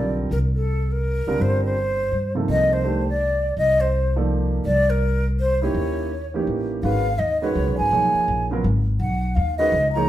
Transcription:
Already playing: B1 D3 G3 C4 F4 A#4 D5
0.31 C2 A#4
0.55 A4
0.92 A#4
1.27 C#2 D3 G3 C4 F4 A#4
1.40 G1 C5
1.65 C5
2.12 G2
2.35 C3 F3 A#3 D#4 A4
2.48 C2 D#5
2.73 C5
2.84 D#3 A3 D4 G4 C5
3.09 D5
3.57 C2 D#5
3.80 C5
4.16 F3 A#3 D#4 A4 D5
4.65 C2 D5
4.90 A#4
5.40 C5
5.62 A#3 C#4 D#4 E4 G4 C#5
5.74 D#2
6.34 E3 A#3 C#4 D#4 G4
6.47 A1
6.83 G#1 D#3 G#3 C#4 F#4 B4 F5
7.19 D#2 D#5
7.41 D#3 G#3 C#4 F#4 B4 C#5
7.55 C#2
7.67 B1
7.78 G#1 G#5
7.91 B1 F3 A#3 D#4 G#4 C#5
8.14 muted upright bass stroke
8.28 A#1
8.51 C#3 F#3 B3 F4 A#4
8.64 G#1
9.00 B1 F#5
9.35 D#2 F5
9.58 D#3 G#3 C#4 F#4 B4 D#5
9.72 C#2
9.93 F3 A#3 D#4 G#4 A#5
9.97 C#5

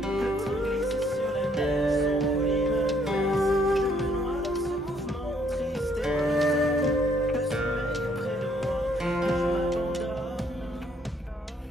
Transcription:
Already playing: D4 G4
0.03 G3 G4
0.43 A#4
0.83 C5
1.57 D3 F5
1.64 D5
2.36 C5
3.06 G3
3.11 G4
3.86 G4
3.90 F4
5.24 D5
5.33 C5
5.71 C5
5.75 A#4
6.04 D3 D5
6.79 C5 D5
7.52 A#2 A#4
7.88 A#4 C5
8.25 C5
9.00 F3 F4
9.22 C4

